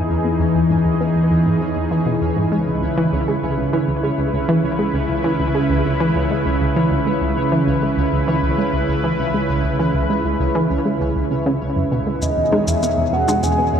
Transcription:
Already playing: analog synth pad E2 E3 D#4 G#4, synth texture C#4 C#5
0.09 synth arpeggio sound E2
0.25 synth arpeggio sound B3
0.40 synth arpeggio sound E2
0.55 synth arpeggio sound E2
0.70 synth arpeggio sound G#2
0.85 synth arpeggio sound E2
1.01 synth arpeggio sound B3
1.16 synth arpeggio sound E2
1.31 synth arpeggio sound E2
1.46 synth arpeggio sound G#2
1.61 synth arpeggio sound E3
1.76 synth arpeggio sound E2
1.91 synth arpeggio sound E3
2.06 synth arpeggio sound B2
2.22 synth arpeggio sound E2
2.37 synth arpeggio sound G#2
2.52 analog synth pad C#2 C#3 E4 B4, synth arpeggio sound G#3
2.67 synth arpeggio sound C#2
2.82 synth arpeggio sound C#2
2.97 synth arpeggio sound E3
3.13 synth arpeggio sound C#2
3.28 synth arpeggio sound G#3
3.43 synth arpeggio sound C#2
3.58 synth arpeggio sound C#2
3.73 synth arpeggio sound E3
3.88 synth arpeggio sound C#2
4.03 synth arpeggio sound G#3
4.18 synth arpeggio sound C#2
4.33 synth arpeggio sound C#2
4.49 synth arpeggio sound E3
4.64 synth arpeggio sound C#2
4.79 synth arpeggio sound G#3
4.94 synth arpeggio sound C#2
5.09 synth arpeggio sound C#2
5.24 synth arpeggio sound E3
5.40 synth arpeggio sound C#2
5.55 synth arpeggio sound G#3
5.70 synth arpeggio sound C#2
5.85 synth arpeggio sound C#2
6.00 synth arpeggio sound E3
6.16 synth arpeggio sound C#2
6.31 synth arpeggio sound G#3
6.46 synth arpeggio sound C#2
6.61 synth arpeggio sound C#2
6.76 synth arpeggio sound E3
6.91 synth arpeggio sound C#2
7.06 synth arpeggio sound G#3
7.21 synth arpeggio sound C#2
7.37 synth arpeggio sound C#2
7.52 synth arpeggio sound E3
7.67 synth arpeggio sound C#2
7.83 synth arpeggio sound G#3
7.98 synth arpeggio sound C#2
8.13 synth arpeggio sound C#2
8.28 synth arpeggio sound E3
8.43 synth arpeggio sound C#2
8.58 synth arpeggio sound G#3
8.73 synth arpeggio sound C#2
8.89 synth arpeggio sound C#2
9.04 synth arpeggio sound E3
9.19 synth arpeggio sound C#2
9.34 synth arpeggio sound G#3
9.49 synth arpeggio sound C#2
9.64 synth arpeggio sound C#2
9.79 synth arpeggio sound E3
9.94 synth arpeggio sound C#2
10.10 synth arpeggio sound G#3
10.25 synth arpeggio sound C#2
10.40 synth arpeggio sound C#2
10.55 synth arpeggio sound E3
10.70 synth arpeggio sound C#2
10.85 synth arpeggio sound G#3
11.01 synth arpeggio sound C#2
11.16 synth arpeggio sound C#2
11.31 synth arpeggio sound C#3
11.46 synth arpeggio sound C#3
11.61 synth arpeggio sound C#2
11.76 synth arpeggio sound F#2
11.92 synth arpeggio sound B2
12.07 synth arpeggio sound G#3
12.22 analog synth pad E2 B2 D#3 G#4, synth arpeggio sound E2, synth texture C#4 C#5, soft synth lead D#5, shaker
12.37 synth arpeggio sound E2
12.52 synth arpeggio sound G#3, low bongo
12.68 synth arpeggio sound E2, soft synth lead E5, shaker
12.83 synth arpeggio sound B3, shaker
12.98 synth arpeggio sound E2
13.13 synth arpeggio sound E2, soft synth lead F#5
13.28 synth arpeggio sound G#3, low bongo, shaker
13.43 synth arpeggio sound E2, soft synth lead G#5, shaker
13.58 synth arpeggio sound B3
13.74 synth arpeggio sound E2

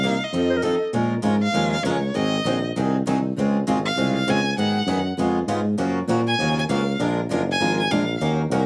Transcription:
Already playing: tuba C2, violin F5
0.03 steel-string acoustic guitar C3 F#3 A#3 D#4 A#4
0.24 violin D#5
0.32 tuba F2, steel-string acoustic guitar F3 C4 D#4 A4
0.50 clarinet C5
0.57 clarinet A#4
0.62 steel-string acoustic guitar F3 C4 D#4 A4, clarinet A4
0.93 tuba A#2, steel-string acoustic guitar F3 G#3 C#4 F4 A#4
1.22 tuba G#2, steel-string acoustic guitar F3 G#3 C#4 F4 A#4
1.43 violin F5
1.53 tuba D#2, steel-string acoustic guitar F3 G#3 C#4 F4 A#4
1.72 violin F5
1.82 tuba C#2, steel-string acoustic guitar F3 G#3 C#4 A#4, violin C#5
1.86 steel-string acoustic guitar F4
2.14 tuba G#1, steel-string acoustic guitar D#3 F#3 C4 D#4 G#4, violin D#5
2.44 tuba A#1, steel-string acoustic guitar D#3 F#3 C4 D#4 G#4
2.76 tuba C2, steel-string acoustic guitar D#3 F#3 C4 D#4 G#4
3.07 tuba C2, steel-string acoustic guitar D#3 F#3 C4 D#4 G#4
3.36 tuba C#2, steel-string acoustic guitar C#3 G#3 C4 F4 G#4
3.67 tuba G#1, steel-string acoustic guitar C#3 G#3 C4 F4 G#4
3.86 violin F5
3.96 tuba C2, steel-string acoustic guitar C#3 G#3 C4 F4 G#4
4.16 violin F5
4.27 tuba C#2, steel-string acoustic guitar C#3 G#3 C4 F4 G#4, violin G#5
4.57 tuba G#2, steel-string acoustic guitar D#3 F#3 B3 D#4 G#4, violin F#5
4.86 tuba F#2, steel-string acoustic guitar D#3 F#3 B3 D#4 G#4
5.17 tuba F2, steel-string acoustic guitar C#3 G#3 B3 F4 G#4
5.46 tuba G#2, steel-string acoustic guitar C#3 G#3 B3 F4 G#4
5.77 tuba F#2, steel-string acoustic guitar C#3 F3 F#3 A#3 C#4 F4 F#4 A#4
6.07 tuba A#2, steel-string acoustic guitar C#3 F3 F#3 A#3 C#4 F4 F#4 A#4
6.28 violin G#5
6.38 tuba D#2, steel-string acoustic guitar C#3 F3 F#3 A#3 C#4 F4 F#4 A#4
6.58 violin G#5
6.69 tuba C#2, steel-string acoustic guitar C#3 F3 F#3 A#3 C#4 F4 F#4 A#4, violin F5
6.99 tuba A#1, steel-string acoustic guitar F3 G#3 D4 F4 A#4
7.29 tuba F#1, steel-string acoustic guitar F3 G#3 D4 F4 A#4
7.52 violin G#5
7.60 tuba G#1, steel-string acoustic guitar F3 G#3 D4 F4 A#4
7.80 violin G#5
7.90 tuba A#1, steel-string acoustic guitar F3 G#3 D4 F4 A#4, violin F5
8.20 tuba D#2, steel-string acoustic guitar D#3 F#3 A#3 C#4 D#4 F#4 A#4
8.50 tuba C2, steel-string acoustic guitar D#3 F#3 A#3 C#4 D#4 F#4 A#4

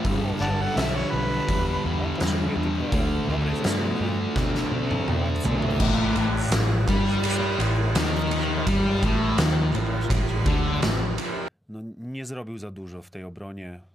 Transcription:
0.05 fingered electric bass G1, distorted electric guitar G2 D3 G3, kick, open hi-hat
0.40 fingered electric bass G1, distorted electric guitar G2 D3 G3, lead electric guitar C#5, harmonica D5 F#5 A5
0.61 lead electric guitar A4, harmonica F#5
0.76 fingered electric bass B1, distorted electric guitar G2 D3 G3, lead electric guitar G4, harmonica E5, snare, open hi-hat
0.95 lead electric guitar E4, harmonica C#5
1.11 fingered electric bass B1, distorted electric guitar G2 D3 G3, lead electric guitar D4, harmonica B4
1.48 fingered electric bass E2, distorted electric guitar G2 D3 G3, kick, open hi-hat
1.84 fingered electric bass E2, distorted electric guitar G2 D3 G3
2.20 fingered electric bass E2, distorted electric guitar G2 D3 G3, snare, open hi-hat
2.56 fingered electric bass E2, distorted electric guitar G2 D3 G3
2.92 fingered electric bass D2, distorted electric guitar D3 A3 D4, kick, open hi-hat
3.27 fingered electric bass D2, distorted electric guitar D3 A3 D4
3.64 fingered electric bass G2, distorted electric guitar D3 A3 D4, snare, open hi-hat
4.00 fingered electric bass G2, distorted electric guitar D3 A3 D4
4.36 fingered electric bass B2, distorted electric guitar D3 A3 D4, kick, snare
4.55 snare
4.72 fingered electric bass B2, distorted electric guitar D3 A3 D4
4.91 high tom
5.08 fingered electric bass B2, distorted electric guitar D3 A3 D4, mid tom
5.43 fingered electric bass B2, distorted electric guitar D3 A3 D4, floor tom
5.62 floor tom
5.80 fingered electric bass A1, distorted electric guitar A2, kick, crash
6.16 fingered electric bass A1, distorted electric guitar A2, ride
6.51 fingered electric bass A1, distorted electric guitar A2, snare, ride
6.87 fingered electric bass G2, distorted electric guitar G3, kick, ride
7.23 ride
7.59 fingered electric bass A1, distorted electric guitar A2, ride
7.95 fingered electric bass D#2, distorted electric guitar D#3, snare, ride
8.31 ride
8.67 fingered electric bass G2, distorted electric guitar G3, kick, ride
9.03 fingered electric bass A1, distorted electric guitar A2, kick, ride
9.38 fingered electric bass D#2, distorted electric guitar D#3, snare, ride
9.74 fingered electric bass A1, distorted electric guitar A2, ride
10.10 fingered electric bass A1, distorted electric guitar A2, kick, ride
10.46 fingered electric bass D2, distorted electric guitar D3, kick, ride
10.82 fingered electric bass A1, distorted electric guitar A2, snare, ride
11.18 ride

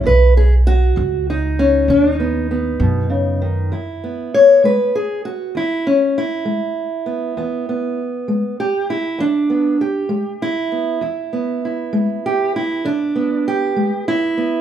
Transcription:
0.04 upright bass B1, steel-string acoustic guitar B2 B4
0.37 steel-string acoustic guitar G#4
0.67 steel-string acoustic guitar F#4
0.96 upright bass C#2, steel-string acoustic guitar F#3
1.30 steel-string acoustic guitar D#4
1.59 steel-string acoustic guitar C#4
1.88 upright bass D#2, steel-string acoustic guitar B2 D4
2.13 steel-string acoustic guitar D#4
2.20 steel-string acoustic guitar B3
2.51 steel-string acoustic guitar B3
2.80 upright bass F#2, steel-string acoustic guitar B2
3.10 steel-string acoustic guitar C#3
3.42 steel-string acoustic guitar D#3
3.72 steel-string acoustic guitar E2 E4
4.04 steel-string acoustic guitar B3
4.34 steel-string acoustic guitar C#5
4.64 steel-string acoustic guitar G#3 B4
4.95 steel-string acoustic guitar G#4
5.25 steel-string acoustic guitar F#4
5.55 steel-string acoustic guitar E2 E4
5.87 steel-string acoustic guitar C#4
6.18 steel-string acoustic guitar E4
6.45 steel-string acoustic guitar G#3
7.06 steel-string acoustic guitar B3
7.37 steel-string acoustic guitar E2 B3
7.69 steel-string acoustic guitar B3
8.28 steel-string acoustic guitar G#3
8.60 steel-string acoustic guitar G4
8.90 steel-string acoustic guitar E4
9.18 steel-string acoustic guitar E2 D4
9.50 steel-string acoustic guitar B3
9.81 steel-string acoustic guitar G4
10.09 steel-string acoustic guitar G#3
10.42 steel-string acoustic guitar E4
10.72 steel-string acoustic guitar B3
11.01 steel-string acoustic guitar E2 E4
11.33 steel-string acoustic guitar B3
11.65 steel-string acoustic guitar E4
11.93 steel-string acoustic guitar G#3
12.26 steel-string acoustic guitar G4
12.56 steel-string acoustic guitar E4
12.85 steel-string acoustic guitar E2 D4
13.16 steel-string acoustic guitar B3
13.48 steel-string acoustic guitar G4
13.76 steel-string acoustic guitar G#3
14.08 steel-string acoustic guitar E4
14.37 steel-string acoustic guitar B3

